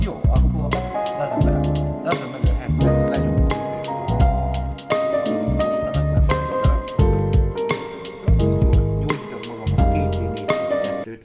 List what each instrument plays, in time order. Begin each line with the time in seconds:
Already playing: upright piano A2 A3 B3 G#4 C#5
0.02 closed hi-hat
0.24 muted fingered electric bass stroke, kick
0.36 fingered electric bass B1, kick, closed hi-hat
0.72 upright piano C#5 F#5, cross-stick, closed hi-hat
0.94 upright piano D#5 G#5
1.06 closed hi-hat
1.31 upright piano E5 A5
1.37 fingered electric bass D2, upright piano D3 G#3, kick
1.41 upright piano C4 F4, closed hi-hat
1.46 upright piano D5
1.64 closed hi-hat
1.75 closed hi-hat
2.11 cross-stick, closed hi-hat
2.44 kick, closed hi-hat
2.69 fingered electric bass D#2
2.78 fingered electric bass C#2, upright piano C#3 G#3 B3, closed hi-hat
2.83 upright piano F4 A#4 D#5
3.14 fingered electric bass D#2, closed hi-hat
3.38 kick
3.50 upright piano D#5 G#5, cross-stick, closed hi-hat
3.84 upright piano A#5, closed hi-hat
3.89 upright piano F5
4.08 fingered electric bass A#1, upright piano B4 F5, closed hi-hat
4.20 fingered electric bass C2, upright piano F5, kick, closed hi-hat
4.54 closed hi-hat
4.78 closed hi-hat
4.90 upright piano D#5, cross-stick, closed hi-hat
5.12 upright piano D5
5.25 upright piano A3 D4 D#4, closed hi-hat
5.48 fingered electric bass C2
5.59 upright piano D#5, closed hi-hat
5.82 muted fingered electric bass stroke
5.94 fingered electric bass D2, closed hi-hat
6.17 kick
6.29 upright piano C5, cross-stick, closed hi-hat
6.51 upright piano C5
6.64 kick, closed hi-hat
6.88 closed hi-hat
6.98 fingered electric bass G1, upright piano G3 A#3 F4 A4, kick, closed hi-hat
7.33 kick, closed hi-hat
7.55 upright piano A#4, closed hi-hat
7.69 cross-stick, closed hi-hat
8.05 closed hi-hat
8.28 fingered electric bass A1, kick
8.39 fingered electric bass F#1, upright piano G#3 A#3 E4, closed hi-hat
8.62 kick
8.73 fingered electric bass G#1, kick, closed hi-hat
9.09 cross-stick, closed hi-hat
9.43 closed hi-hat
9.66 fingered electric bass F#1, closed hi-hat
9.78 fingered electric bass F1, upright piano G3 G#3 A#3 D#4 F5, kick, closed hi-hat
10.13 closed hi-hat
10.37 closed hi-hat
10.48 upright piano D#5, cross-stick, closed hi-hat
10.71 upright piano D5
10.84 closed hi-hat